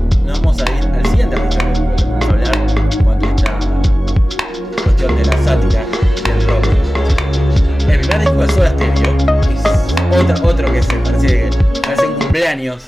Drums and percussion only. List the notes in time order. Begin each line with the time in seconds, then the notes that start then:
0.11 kick, shaker
0.34 shaker
0.44 kick
0.58 shaker
0.67 finger snap
0.81 shaker
1.05 cross-stick, shaker
1.14 kick
1.37 cross-stick
1.51 shaker
1.60 finger snap
1.74 shaker
1.98 kick, shaker
2.21 cross-stick, shaker
2.30 kick
2.45 shaker
2.53 finger snap
2.68 shaker
2.77 cross-stick
2.91 shaker
3.00 kick
3.23 cross-stick
3.38 kick, shaker
3.46 finger snap
3.61 shaker
3.84 kick, shaker
4.07 shaker
4.16 kick
4.31 shaker
4.39 finger snap
4.54 shaker
4.78 cross-stick, shaker
4.86 kick
5.09 cross-stick
5.24 shaker
5.32 finger snap
5.47 shaker
5.70 kick, shaker
5.93 cross-stick, shaker
6.02 kick
6.17 shaker
6.25 finger snap
6.40 shaker
6.49 cross-stick
6.63 cross-stick, shaker
6.72 kick
6.95 cross-stick
7.10 kick, shaker
7.18 finger snap
7.33 shaker
7.56 kick, shaker
7.80 shaker
7.88 kick
8.03 shaker
8.11 finger snap
8.26 shaker
8.49 cross-stick, shaker
8.58 kick
8.81 cross-stick
8.96 shaker
9.05 finger snap
9.19 shaker
9.42 kick, shaker
9.66 cross-stick, shaker
9.74 kick
9.89 shaker
9.97 finger snap
10.12 shaker
10.21 cross-stick
10.35 shaker
10.44 kick
10.67 cross-stick
10.82 kick, shaker
10.90 finger snap
11.05 shaker
11.28 kick, shaker
11.51 shaker
11.60 kick
11.75 shaker
11.84 finger snap
11.98 shaker
12.21 cross-stick, shaker
12.30 kick